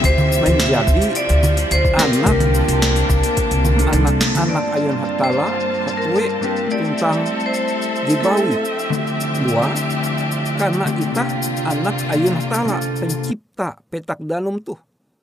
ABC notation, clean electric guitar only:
X:1
M:4/4
L:1/16
Q:1/4=108
K:Gdor
V:1 name="Clean electric guitar"
[CEFG]12- [CEFG]2 [CEFG]2 | [B,DFG]8- [B,DFG]3 [B,DFA]4- [B,DFA] | [G,,B,CDFa]12- [G,,B,CDFa]2 [G,,B,CDFG]2 | [A,CEG]8- [A,CEG]3 [A,CEA]3 z2 |
[D,A,CEFG]12- [D,A,CEFG]2 [D,A,CEFG]2 | [C,B,DFG]8- [C,B,DFG]3 [C,B,DFA]4- [C,B,DFA] |]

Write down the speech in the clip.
menjadi anak anak-anak ayun hatala hatue tuntang jibawi. Mua karena itah anak ayun hatala pencipta petak danum tuh